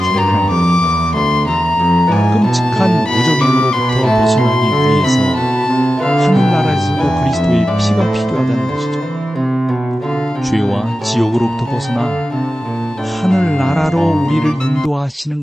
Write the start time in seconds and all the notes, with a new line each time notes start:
Already playing: F#2 C4 F#4 D5
0.02 C6
0.14 A#3 G4 D5 A#5
0.18 G2
0.50 F2 D6
0.83 E2
1.15 D2 C6
1.47 E2 A#5
1.79 F2
2.07 G#2 B3 E4 D5
2.12 G#2 G#5
2.44 B2 A5
2.76 A2
3.08 B2 B5
3.41 C3 D6
3.73 B2 C6
3.89 B5
4.02 A3 E4 C5 A5
4.06 A2
4.38 B2 C6
4.72 D3
5.00 A3 E4 C5 B5
5.05 C3
5.36 B2 A5
5.70 C3
5.97 A3 F4 B4
6.02 D3 F5
6.34 B2 G5
6.68 G2
6.97 D4 E4 B4 G#5
7.01 E2
7.33 F2 E5
7.68 G#2 D5
7.97 C4 E4 A4 C5
8.01 A2
8.35 C3
8.68 D3
9.02 E3
9.36 C3
9.69 B2
10.02 D3 D4 F4 A4 F5
10.35 C3 G5
10.68 A#2
10.85 A#5
11.00 A2 E4 G4 C#5 A5
11.33 A#2 A#5
11.67 C#3 A5
11.84 G5
11.99 D3 F5
12.32 C3 A5
12.65 A#2
12.97 A2 D4 F4 D5 G5
13.31 G2 F5
13.63 F2
13.96 G2 D4 G4 D5 A#5
14.28 A#2 C6
14.45 D6
14.60 C3 E6
14.77 C6